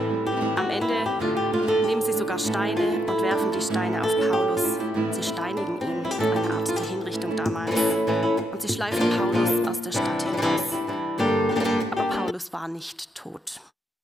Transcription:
Already playing: nylon-string guitar A2 E3 G3 C4 E4
0.09 nylon-string guitar G3 C4 E4
0.25 nylon-string guitar G3 C4 E4 G4
0.32 nylon-string guitar E3 G3 C4 E4
0.36 nylon-string guitar E3 G3 C4 E4
0.41 nylon-string guitar A2 E3 G3 C4 E4
0.56 nylon-string guitar F#4, muted nylon-string guitar stroke
0.81 nylon-string guitar E4
0.88 nylon-string guitar E3 G3 C4 E4
1.04 nylon-string guitar G3 C4 E4 G4
1.19 nylon-string guitar A2 D3 A3 D4 F4
1.35 nylon-string guitar A3 D4 F4 G4
1.51 nylon-string guitar D3 A3 D4 F4
1.57 nylon-string guitar D3 A3 D4 F4
1.62 nylon-string guitar D3 A3 D4 F4
1.67 nylon-string guitar A2 D3 A3 D4 F4 A4
1.82 nylon-string guitar G4, muted nylon-string guitar stroke
2.13 nylon-string guitar D3 A3 D4 F4
2.28 nylon-string guitar A3 D4 F4
2.43 nylon-string guitar A2 E3 A3 C#4 E4 A4
2.75 nylon-string guitar E3 A3 C#4 E4 F4
2.91 nylon-string guitar A3 C#4 E4
3.07 nylon-string guitar E4, muted nylon-string guitar stroke
3.31 nylon-string guitar D4
3.38 nylon-string guitar A3 C#4 E4
3.52 nylon-string guitar A3 C#4 E4 F4
3.69 nylon-string guitar A2 E3 A3 C#4 E4
4.00 nylon-string guitar E3 A3 C#4 E4 A4
4.17 nylon-string guitar A3 C#4 E4
4.32 nylon-string guitar G4, muted nylon-string guitar stroke
4.57 nylon-string guitar F4
4.64 nylon-string guitar A3 C#4 E4
4.79 nylon-string guitar A3 C#4 E4 G4
4.94 nylon-string guitar A2 E3 G3 C4 E4
5.10 nylon-string guitar G3 C4 E4
5.25 nylon-string guitar G3 C4 E4
5.57 nylon-string guitar D4, muted nylon-string guitar stroke
5.81 nylon-string guitar C4
5.87 nylon-string guitar E3 G3 C4 E4
6.03 nylon-string guitar G3 C4 E4
6.11 nylon-string guitar G4
6.18 nylon-string guitar A2 E3 A3 C#4 E4 A4
6.34 nylon-string guitar A3 C#4 E4 G4
6.43 nylon-string guitar F4
6.49 nylon-string guitar A3 C#4 E4
6.69 nylon-string guitar F4
6.76 nylon-string guitar G4
6.81 nylon-string guitar A4, muted nylon-string guitar stroke
7.12 nylon-string guitar E3 A3 C#4 E4
7.28 nylon-string guitar A3 C#4 E4
7.46 muted nylon-string guitar stroke
7.67 nylon-string guitar E3 A3 C#4 E4
7.72 nylon-string guitar A2 A3 C#4 E4
7.76 nylon-string guitar E3 A3 C#4 E4
7.91 nylon-string guitar A3 C#4 E4
8.07 nylon-string guitar A2 E3 A3 C#4 E4
8.23 nylon-string guitar A3 C#4 E4
8.37 muted nylon-string guitar stroke
8.69 muted nylon-string guitar stroke
8.91 nylon-string guitar F3 A#3 D4 F4
8.96 nylon-string guitar A#2 F3 A#3 D4 F4
9.00 nylon-string guitar F3 A#3 D4 F4
9.17 nylon-string guitar A#3 D4 F4
9.32 nylon-string guitar A#2 F3 A#3 D4 F4
9.48 nylon-string guitar A#3 D4 F4
9.64 muted nylon-string guitar stroke
9.94 nylon-string guitar C3 E3 G3 D4 E4
10.26 nylon-string guitar G3 D4 E4
10.33 nylon-string guitar E3 G3 D4 E4
10.37 nylon-string guitar E3 G3 D4 E4
10.42 nylon-string guitar C3 E3 G3 D4 E4
10.58 muted nylon-string guitar stroke
10.72 nylon-string guitar G3 D4 E4
10.87 nylon-string guitar E3 G3 D4 E4
11.18 nylon-string guitar G2 D3 G3 A#3 D4 G4
11.49 nylon-string guitar D3 G3 A#3 D4 G4
11.55 nylon-string guitar D3 G3 A#3 D4 G4
11.60 nylon-string guitar D3 G3 A#3 D4 G4
11.64 nylon-string guitar G2 D3 G3 A#3 D4 G4
11.80 muted nylon-string guitar stroke
11.96 nylon-string guitar G3 A#3 D4 G4
12.12 nylon-string guitar G3 A#3 D4 G4
12.28 nylon-string guitar A4

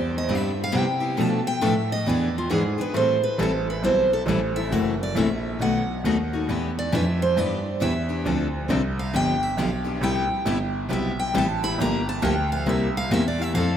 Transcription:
Already playing: grand piano E2, steel-string acoustic guitar D5
0.18 steel-string acoustic guitar D#5
0.29 grand piano G2, steel-string acoustic guitar C3 G3 B3 E4 G4
0.35 steel-string acoustic guitar E5
0.64 steel-string acoustic guitar F5
0.72 steel-string acoustic guitar C3 G3 B3 E4 G4, grand piano C3
0.78 steel-string acoustic guitar G5
1.00 steel-string acoustic guitar B3 E4 G4
1.06 steel-string acoustic guitar G#5
1.17 steel-string acoustic guitar B2 F3 A3 D4 A4 B4 A5, grand piano B2
1.47 steel-string acoustic guitar G5
1.61 grand piano A2, steel-string acoustic guitar B2 F3 A3 D4 A4 B4 E5
1.92 steel-string acoustic guitar D#5
2.06 grand piano E2, steel-string acoustic guitar E3 B3 D4 G#4 B4 D5
2.38 steel-string acoustic guitar F4
2.50 grand piano G#2, steel-string acoustic guitar E3 B3 D4 G#4 B4
2.78 grand piano G#2, steel-string acoustic guitar B3 D4 G#4 B4
2.94 grand piano A2, steel-string acoustic guitar E3 G3 C4 E4 A4 C5
3.23 grand piano A2, steel-string acoustic guitar B4
3.38 grand piano A1, steel-string acoustic guitar E3 G3 C4 E4 A4
3.43 steel-string acoustic guitar A4
3.70 steel-string acoustic guitar B4
3.83 grand piano B1, steel-string acoustic guitar E3 G3 C4 E4 A4 C5
4.13 steel-string acoustic guitar A4
4.26 grand piano A1, steel-string acoustic guitar E3 G3 C4 E4 A4
4.56 steel-string acoustic guitar C4 E4 A4 E5
4.70 grand piano F#1, steel-string acoustic guitar C3 E3 F#3 A3 C4 E4 F#4 A4 F#5
5.03 steel-string acoustic guitar D5
5.15 grand piano A#1, steel-string acoustic guitar C3 E3 F#3 A3 C4 E4 F#4 A4 E5
5.60 grand piano B1, steel-string acoustic guitar B2 D#3 F#3 A3 B3 D#4 F#4 A4 F#5
6.04 grand piano D#2, steel-string acoustic guitar B2 D#3 F#3 A3 B3 D#4 F#4 A4
6.33 steel-string acoustic guitar A3 D#4 F#4
6.49 grand piano E2, steel-string acoustic guitar E3 G3 B3 D4 E4 G4 B4
6.79 steel-string acoustic guitar D5
6.92 grand piano F2, steel-string acoustic guitar E3 G3 B3 D4 E4 G4 B4 E5
7.22 steel-string acoustic guitar C5
7.37 grand piano G2, steel-string acoustic guitar E3 G3 B3 D4 E4 G4 B4 D5
7.80 grand piano E2, steel-string acoustic guitar E3 G3 B3 D4 E4 G4 B4 E5
8.09 steel-string acoustic guitar B3 D4 G4
8.25 grand piano D2, steel-string acoustic guitar D3 F3 C4 D4 A4
8.69 grand piano C2, steel-string acoustic guitar D3 F3 C4 D4 A4
8.99 steel-string acoustic guitar F5
9.13 grand piano G1, steel-string acoustic guitar D3 F3 B3 D4 G4 G5
9.43 steel-string acoustic guitar E5
9.57 grand piano B1, steel-string acoustic guitar D3 F3 B3 D4 G4 F5
9.84 steel-string acoustic guitar B3 D4 G4
10.01 grand piano C2, steel-string acoustic guitar C3 G3 B3 E4 G4 G5
10.30 grand piano C2
10.46 grand piano G1, steel-string acoustic guitar C3 G3 B3 E4 G4
10.89 grand piano B1, steel-string acoustic guitar C3 G3 B3 E4 G4 E5
11.20 steel-string acoustic guitar G5
11.34 grand piano A1, steel-string acoustic guitar C3 G3 B3 E4 G4
11.38 steel-string acoustic guitar A5
11.63 steel-string acoustic guitar B3 E4 G4 B5
11.78 grand piano G1, steel-string acoustic guitar D3 F3 A#3 D4 G4 A#5
12.09 steel-string acoustic guitar A5
12.22 grand piano D2, steel-string acoustic guitar D3 F3 A#3 D4 G4 G5
12.52 steel-string acoustic guitar F5
12.66 grand piano C2, steel-string acoustic guitar C3 G3 A#3 E4 G4 E5
12.97 steel-string acoustic guitar F5
13.11 grand piano E2, steel-string acoustic guitar C3 G3 A#3 E4 G4 E5
13.28 steel-string acoustic guitar D5
13.38 steel-string acoustic guitar A#3 E4 G4 E5
13.54 grand piano F2, steel-string acoustic guitar F3 C4 E4 A4 F5

